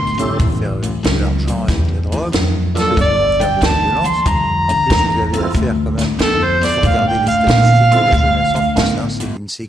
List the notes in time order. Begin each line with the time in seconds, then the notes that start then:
Already playing: A2 D3 B3 C6
0.18 D3 B3 C#4 E4 G4 A4, closed hi-hat
0.39 A1 A2 E3, kick, closed hi-hat
0.83 A2 E3, closed hi-hat
1.03 C#2 A2 F#3, snare, closed hi-hat
1.48 A2 F#3, closed hi-hat
1.68 E2 A2 E3, kick, snare, closed hi-hat
2.12 A2 E3, closed hi-hat
2.32 F2 A2 F#3, snare, closed hi-hat
2.75 A2 F#3 A#3 D4 F4 A4, snare, closed hi-hat
2.96 G1 G2 D3, kick, closed hi-hat
3.01 D5
3.40 G2 D3 G5, closed hi-hat
3.61 D2 G2 E3, snare, closed hi-hat
3.65 A5
4.04 G2 E3 C6, closed hi-hat
4.26 F2 G2 D3 A#5, kick, closed hi-hat
4.69 G2 D3, closed hi-hat
4.90 E2 G2 E3, kick, snare, closed hi-hat
5.33 G2 E3 C4 E4 F4 A4, closed hi-hat
5.54 D2 D3 A3, kick, closed hi-hat
5.98 D3 A3, snare, closed hi-hat
6.19 F2 D3 B3 A4, snare, closed hi-hat
6.44 C5
6.61 D3 B3 D5, snare, closed hi-hat
6.83 A2 D3 A3 F5, kick, closed hi-hat
7.07 G5
7.26 D3 A3 F5, closed hi-hat
7.47 A#2 D3 B3, snare, closed hi-hat
7.91 D3 B3 C4 E4 F4 A4, closed hi-hat
8.11 D2 D3 A3, kick, closed hi-hat
8.54 D3 A3, closed hi-hat
8.76 A2 D3 B3, snare, closed hi-hat
9.20 D3 B3, closed hi-hat